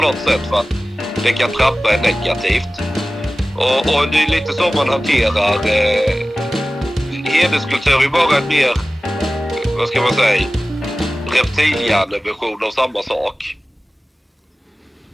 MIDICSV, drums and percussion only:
0, 0, Header, 1, 2, 480
1, 0, Start_track
1, 0, Tempo, 446761
1, 1724, Time_signature, 4, 2, 24, 8
1, 12925, End_track
2, 0, Start_track
2, 0, Title_t, "Drums"
2, 131, Note_on_c, 9, 51, 61
2, 150, Note_on_c, 9, 38, 37
2, 238, Note_off_c, 9, 51, 0
2, 257, Note_off_c, 9, 38, 0
2, 294, Note_on_c, 9, 51, 73
2, 314, Note_on_c, 9, 38, 107
2, 402, Note_off_c, 9, 51, 0
2, 421, Note_off_c, 9, 38, 0
2, 605, Note_on_c, 9, 51, 56
2, 624, Note_on_c, 9, 38, 35
2, 712, Note_off_c, 9, 51, 0
2, 731, Note_off_c, 9, 38, 0
2, 760, Note_on_c, 9, 36, 103
2, 761, Note_on_c, 9, 51, 76
2, 781, Note_on_c, 9, 38, 32
2, 868, Note_off_c, 9, 36, 0
2, 869, Note_off_c, 9, 51, 0
2, 888, Note_off_c, 9, 38, 0
2, 1075, Note_on_c, 9, 51, 59
2, 1094, Note_on_c, 9, 38, 33
2, 1183, Note_off_c, 9, 51, 0
2, 1202, Note_off_c, 9, 38, 0
2, 1243, Note_on_c, 9, 51, 79
2, 1262, Note_on_c, 9, 38, 112
2, 1350, Note_off_c, 9, 51, 0
2, 1369, Note_off_c, 9, 38, 0
2, 1562, Note_on_c, 9, 51, 57
2, 1581, Note_on_c, 9, 38, 36
2, 1669, Note_off_c, 9, 51, 0
2, 1689, Note_off_c, 9, 38, 0
2, 1714, Note_on_c, 9, 51, 86
2, 1719, Note_on_c, 9, 36, 115
2, 1733, Note_on_c, 9, 38, 35
2, 1821, Note_off_c, 9, 51, 0
2, 1826, Note_off_c, 9, 36, 0
2, 1840, Note_off_c, 9, 38, 0
2, 2043, Note_on_c, 9, 51, 59
2, 2062, Note_on_c, 9, 38, 36
2, 2151, Note_off_c, 9, 51, 0
2, 2170, Note_off_c, 9, 38, 0
2, 2198, Note_on_c, 9, 51, 72
2, 2217, Note_on_c, 9, 38, 109
2, 2305, Note_off_c, 9, 51, 0
2, 2324, Note_off_c, 9, 38, 0
2, 2521, Note_on_c, 9, 51, 60
2, 2540, Note_on_c, 9, 38, 35
2, 2628, Note_off_c, 9, 51, 0
2, 2648, Note_off_c, 9, 38, 0
2, 2680, Note_on_c, 9, 51, 75
2, 2683, Note_on_c, 9, 36, 109
2, 2699, Note_on_c, 9, 38, 35
2, 2787, Note_off_c, 9, 51, 0
2, 2790, Note_off_c, 9, 36, 0
2, 2807, Note_off_c, 9, 38, 0
2, 2995, Note_on_c, 9, 51, 68
2, 3015, Note_on_c, 9, 38, 35
2, 3103, Note_off_c, 9, 51, 0
2, 3122, Note_off_c, 9, 38, 0
2, 3170, Note_on_c, 9, 51, 91
2, 3189, Note_on_c, 9, 38, 111
2, 3277, Note_off_c, 9, 51, 0
2, 3296, Note_off_c, 9, 38, 0
2, 3479, Note_on_c, 9, 51, 65
2, 3482, Note_on_c, 9, 36, 84
2, 3499, Note_on_c, 9, 38, 31
2, 3587, Note_off_c, 9, 51, 0
2, 3589, Note_off_c, 9, 36, 0
2, 3606, Note_off_c, 9, 38, 0
2, 3637, Note_on_c, 9, 51, 77
2, 3644, Note_on_c, 9, 36, 119
2, 3656, Note_on_c, 9, 38, 35
2, 3744, Note_off_c, 9, 51, 0
2, 3751, Note_off_c, 9, 36, 0
2, 3764, Note_off_c, 9, 38, 0
2, 3962, Note_on_c, 9, 51, 69
2, 3981, Note_on_c, 9, 38, 39
2, 4069, Note_off_c, 9, 51, 0
2, 4088, Note_off_c, 9, 38, 0
2, 4122, Note_on_c, 9, 51, 70
2, 4142, Note_on_c, 9, 38, 101
2, 4230, Note_off_c, 9, 51, 0
2, 4249, Note_off_c, 9, 38, 0
2, 4445, Note_on_c, 9, 51, 66
2, 4464, Note_on_c, 9, 38, 33
2, 4552, Note_off_c, 9, 51, 0
2, 4571, Note_off_c, 9, 38, 0
2, 4603, Note_on_c, 9, 36, 110
2, 4604, Note_on_c, 9, 51, 78
2, 4623, Note_on_c, 9, 38, 35
2, 4711, Note_off_c, 9, 36, 0
2, 4711, Note_off_c, 9, 51, 0
2, 4731, Note_off_c, 9, 38, 0
2, 4923, Note_on_c, 9, 51, 53
2, 4943, Note_on_c, 9, 38, 33
2, 5031, Note_off_c, 9, 51, 0
2, 5050, Note_off_c, 9, 38, 0
2, 5077, Note_on_c, 9, 51, 82
2, 5096, Note_on_c, 9, 38, 113
2, 5184, Note_off_c, 9, 51, 0
2, 5203, Note_off_c, 9, 38, 0
2, 5423, Note_on_c, 9, 38, 59
2, 5516, Note_on_c, 9, 43, 84
2, 5530, Note_off_c, 9, 38, 0
2, 5566, Note_on_c, 9, 36, 115
2, 5570, Note_on_c, 9, 49, 81
2, 5570, Note_on_c, 9, 51, 78
2, 5589, Note_on_c, 9, 38, 33
2, 5623, Note_off_c, 9, 43, 0
2, 5673, Note_off_c, 9, 36, 0
2, 5677, Note_off_c, 9, 49, 0
2, 5677, Note_off_c, 9, 51, 0
2, 5697, Note_off_c, 9, 38, 0
2, 5896, Note_on_c, 9, 51, 61
2, 5916, Note_on_c, 9, 38, 36
2, 6004, Note_off_c, 9, 51, 0
2, 6023, Note_off_c, 9, 38, 0
2, 6048, Note_on_c, 9, 51, 77
2, 6067, Note_on_c, 9, 38, 102
2, 6156, Note_off_c, 9, 51, 0
2, 6175, Note_off_c, 9, 38, 0
2, 6377, Note_on_c, 9, 51, 62
2, 6396, Note_on_c, 9, 38, 32
2, 6485, Note_off_c, 9, 51, 0
2, 6504, Note_off_c, 9, 38, 0
2, 6526, Note_on_c, 9, 36, 108
2, 6526, Note_on_c, 9, 51, 84
2, 6545, Note_on_c, 9, 38, 36
2, 6633, Note_off_c, 9, 36, 0
2, 6633, Note_off_c, 9, 51, 0
2, 6653, Note_off_c, 9, 38, 0
2, 6849, Note_on_c, 9, 51, 65
2, 6868, Note_on_c, 9, 38, 33
2, 6956, Note_off_c, 9, 51, 0
2, 6976, Note_off_c, 9, 38, 0
2, 7006, Note_on_c, 9, 51, 98
2, 7025, Note_on_c, 9, 38, 119
2, 7113, Note_off_c, 9, 51, 0
2, 7133, Note_off_c, 9, 38, 0
2, 7322, Note_on_c, 9, 36, 84
2, 7324, Note_on_c, 9, 51, 59
2, 7344, Note_on_c, 9, 38, 37
2, 7429, Note_off_c, 9, 36, 0
2, 7432, Note_off_c, 9, 51, 0
2, 7451, Note_off_c, 9, 38, 0
2, 7483, Note_on_c, 9, 51, 89
2, 7486, Note_on_c, 9, 36, 114
2, 7502, Note_on_c, 9, 38, 36
2, 7590, Note_off_c, 9, 51, 0
2, 7593, Note_off_c, 9, 36, 0
2, 7609, Note_off_c, 9, 38, 0
2, 7799, Note_on_c, 9, 51, 69
2, 7819, Note_on_c, 9, 38, 35
2, 7907, Note_off_c, 9, 51, 0
2, 7926, Note_off_c, 9, 38, 0
2, 7963, Note_on_c, 9, 51, 92
2, 7982, Note_on_c, 9, 38, 108
2, 8070, Note_off_c, 9, 51, 0
2, 8089, Note_off_c, 9, 38, 0
2, 8277, Note_on_c, 9, 51, 64
2, 8296, Note_on_c, 9, 38, 34
2, 8384, Note_off_c, 9, 51, 0
2, 8404, Note_off_c, 9, 38, 0
2, 8443, Note_on_c, 9, 51, 83
2, 8446, Note_on_c, 9, 36, 106
2, 8462, Note_on_c, 9, 38, 34
2, 8550, Note_off_c, 9, 51, 0
2, 8554, Note_off_c, 9, 36, 0
2, 8569, Note_off_c, 9, 38, 0
2, 8760, Note_on_c, 9, 51, 55
2, 8779, Note_on_c, 9, 38, 36
2, 8867, Note_off_c, 9, 51, 0
2, 8886, Note_off_c, 9, 38, 0
2, 8919, Note_on_c, 9, 51, 92
2, 8938, Note_on_c, 9, 38, 123
2, 9026, Note_off_c, 9, 51, 0
2, 9046, Note_off_c, 9, 38, 0
2, 9240, Note_on_c, 9, 51, 58
2, 9260, Note_on_c, 9, 38, 35
2, 9348, Note_off_c, 9, 51, 0
2, 9367, Note_off_c, 9, 38, 0
2, 9406, Note_on_c, 9, 51, 86
2, 9409, Note_on_c, 9, 36, 109
2, 9425, Note_on_c, 9, 38, 37
2, 9513, Note_off_c, 9, 51, 0
2, 9516, Note_off_c, 9, 36, 0
2, 9532, Note_off_c, 9, 38, 0
2, 9725, Note_on_c, 9, 51, 65
2, 9744, Note_on_c, 9, 38, 36
2, 9832, Note_off_c, 9, 51, 0
2, 9851, Note_off_c, 9, 38, 0
2, 9888, Note_on_c, 9, 51, 76
2, 9908, Note_on_c, 9, 38, 102
2, 9996, Note_off_c, 9, 51, 0
2, 10015, Note_off_c, 9, 38, 0
2, 10203, Note_on_c, 9, 51, 60
2, 10222, Note_on_c, 9, 38, 37
2, 10310, Note_off_c, 9, 51, 0
2, 10330, Note_off_c, 9, 38, 0
2, 10358, Note_on_c, 9, 51, 80
2, 10369, Note_on_c, 9, 36, 114
2, 10378, Note_on_c, 9, 38, 34
2, 10466, Note_off_c, 9, 51, 0
2, 10476, Note_off_c, 9, 36, 0
2, 10485, Note_off_c, 9, 38, 0
2, 10691, Note_on_c, 9, 51, 57
2, 10710, Note_on_c, 9, 38, 36
2, 10798, Note_off_c, 9, 51, 0
2, 10817, Note_off_c, 9, 38, 0
2, 10844, Note_on_c, 9, 51, 93
2, 10864, Note_on_c, 9, 38, 126
2, 10952, Note_off_c, 9, 51, 0
2, 10971, Note_off_c, 9, 38, 0
2, 11162, Note_on_c, 9, 51, 69
2, 11167, Note_on_c, 9, 36, 82
2, 11181, Note_on_c, 9, 38, 36
2, 11269, Note_off_c, 9, 51, 0
2, 11274, Note_off_c, 9, 36, 0
2, 11288, Note_off_c, 9, 38, 0
2, 11322, Note_on_c, 9, 51, 88
2, 11329, Note_on_c, 9, 36, 109
2, 11342, Note_on_c, 9, 38, 37
2, 11430, Note_off_c, 9, 51, 0
2, 11437, Note_off_c, 9, 36, 0
2, 11449, Note_off_c, 9, 38, 0
2, 11649, Note_on_c, 9, 51, 70
2, 11668, Note_on_c, 9, 38, 37
2, 11756, Note_off_c, 9, 51, 0
2, 11776, Note_off_c, 9, 38, 0
2, 11803, Note_on_c, 9, 51, 80
2, 11822, Note_on_c, 9, 38, 104
2, 11911, Note_off_c, 9, 51, 0
2, 11930, Note_off_c, 9, 38, 0
2, 12126, Note_on_c, 9, 51, 61
2, 12145, Note_on_c, 9, 38, 34
2, 12233, Note_off_c, 9, 51, 0
2, 12252, Note_off_c, 9, 38, 0
2, 12287, Note_on_c, 9, 36, 103
2, 12287, Note_on_c, 9, 51, 90
2, 12307, Note_on_c, 9, 38, 36
2, 12395, Note_off_c, 9, 36, 0
2, 12395, Note_off_c, 9, 51, 0
2, 12414, Note_off_c, 9, 38, 0
2, 12605, Note_on_c, 9, 51, 62
2, 12624, Note_on_c, 9, 38, 35
2, 12712, Note_off_c, 9, 51, 0
2, 12732, Note_off_c, 9, 38, 0
2, 12760, Note_on_c, 9, 51, 88
2, 12779, Note_on_c, 9, 38, 115
2, 12868, Note_off_c, 9, 51, 0
2, 12887, Note_off_c, 9, 38, 0
2, 12925, End_track
0, 0, End_of_file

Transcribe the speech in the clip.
något sätt för att det kan drabba en negativt. Och, och det är lite så man hanterar eh, hederskultur är bara en mer, vad ska man säga, reptilhjärneversion av samma sak.